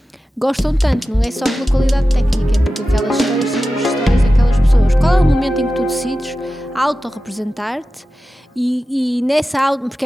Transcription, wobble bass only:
0.59 F1
0.80 C2
1.14 G#1
1.67 F1
2.33 F1
2.54 C2
2.88 G#1
4.07 F1

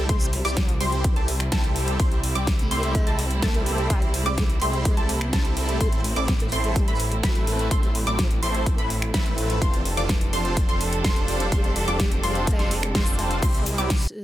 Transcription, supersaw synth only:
0.09 G3 C4 E4 G4 C5
0.45 G3 C4 E4 G4 D5
0.81 G3 C4 E4 G4 C5
1.16 G3 C4 E4 G4 A4
1.52 G3 C4 E4 G4 A4
2.00 G3 C4 E4 G4 C5
2.35 G3 C4 E4 G4 D5
2.71 G3 C4 E4 G4 C5
3.07 G3 C4 E4 G4 A4
3.43 G3 C4 E4 G4 A4
3.90 G3 C4 E4 G4 C5
4.26 G3 C4 E4 G4 D5
4.62 G3 C4 E4 G4 C5
4.97 G3 C4 E4 G4 A4
5.33 G3 C4 E4 G4 A4
5.81 A3 C4 E4 A4 C5
6.16 A3 C4 E4 A4 D5
6.52 A3 C4 E4 A4 C5
6.88 A3 C4 E4 A4 B4
7.24 A3 C4 E4 A4 B4
7.71 A3 C4 E4 A4 C5
8.07 A3 C4 E4 A4 D5
8.43 A3 C4 E4 A4 C5
8.78 A3 C4 E4 A4 B4
9.14 A3 C4 E4 A4 B4
9.62 C4 D4 F4 A4 C5
9.97 C4 D4 F4 A4 D5
10.33 C4 D4 F4 A4 C5
10.69 C4 D4 F4 A4 C5
11.04 C4 D4 F4 A4 C5
11.52 C4 D4 F4 A4 C5
11.88 C4 D4 F4 A4 D5
12.23 C4 D4 F4 A4 C5
12.59 C4 D4 F4 A4 C5
12.95 C4 D4 F4 A4 C5
13.43 G3 C4 E4 G4 C5
13.78 G3 C4 E4 G4 D5

